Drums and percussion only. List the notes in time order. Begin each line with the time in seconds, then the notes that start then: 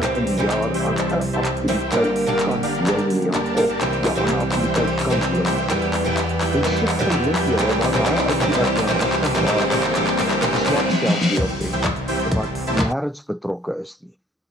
0.03 clap, closed hi-hat
0.15 closed hi-hat
0.27 open hi-hat
0.39 closed hi-hat
0.51 clap, closed hi-hat
0.62 closed hi-hat
0.74 open hi-hat
0.86 closed hi-hat
0.98 clap, closed hi-hat
1.10 closed hi-hat
1.21 open hi-hat
1.33 closed hi-hat
1.45 clap, closed hi-hat
1.57 closed hi-hat
1.69 open hi-hat
1.80 closed hi-hat
1.92 clap, closed hi-hat
2.04 closed hi-hat
2.16 open hi-hat
2.28 closed hi-hat
2.39 clap, closed hi-hat
2.51 closed hi-hat
2.63 open hi-hat
2.75 closed hi-hat
2.87 clap, closed hi-hat
2.99 closed hi-hat
3.10 open hi-hat
3.22 closed hi-hat
3.34 clap, closed hi-hat
3.46 closed hi-hat
3.58 open hi-hat
3.69 closed hi-hat
3.81 clap, closed hi-hat
3.93 closed hi-hat
4.05 clap, open hi-hat
4.17 closed hi-hat
4.28 clap, closed hi-hat
4.40 closed hi-hat
4.52 clap, open hi-hat
4.64 closed hi-hat
4.76 clap, closed hi-hat
4.88 closed hi-hat
4.99 clap, open hi-hat
5.11 closed hi-hat
5.23 clap, closed hi-hat
5.35 closed hi-hat
5.46 clap, open hi-hat
5.58 closed hi-hat
5.70 clap, closed hi-hat
5.82 closed hi-hat
5.94 clap, open hi-hat
6.06 closed hi-hat
6.17 clap, closed hi-hat
6.29 closed hi-hat
6.41 clap, open hi-hat
6.53 closed hi-hat
6.65 clap, closed hi-hat
6.77 closed hi-hat
6.88 clap, open hi-hat
7.00 closed hi-hat
7.12 clap, closed hi-hat
7.24 closed hi-hat
7.36 clap, open hi-hat
7.47 closed hi-hat
7.59 clap, closed hi-hat
7.71 clap, closed hi-hat
7.83 clap, open hi-hat
7.95 clap, closed hi-hat
8.06 clap, closed hi-hat
8.18 clap, closed hi-hat
8.30 clap, open hi-hat
8.42 clap, closed hi-hat
8.54 clap, closed hi-hat
8.65 clap, closed hi-hat
8.77 clap, open hi-hat
8.89 clap
9.01 clap, closed hi-hat
9.13 clap, closed hi-hat
9.24 clap, open hi-hat
9.36 clap, closed hi-hat
9.48 clap, closed hi-hat
9.60 clap, closed hi-hat
9.72 clap, open hi-hat
9.84 clap
9.95 clap, closed hi-hat
10.07 clap, closed hi-hat
10.19 clap, open hi-hat
10.31 clap, closed hi-hat
10.43 clap, closed hi-hat
10.54 clap, closed hi-hat
10.66 clap, open hi-hat
10.78 clap, closed hi-hat
10.90 snare
11.06 snare
11.21 snare
11.37 kick, closed hi-hat, crash
11.49 closed hi-hat
11.61 open hi-hat
11.73 closed hi-hat
11.84 kick, clap, closed hi-hat
11.96 closed hi-hat
12.08 open hi-hat
12.20 closed hi-hat
12.31 kick, closed hi-hat
12.43 closed hi-hat
12.55 open hi-hat
12.67 closed hi-hat
12.79 kick, clap, closed hi-hat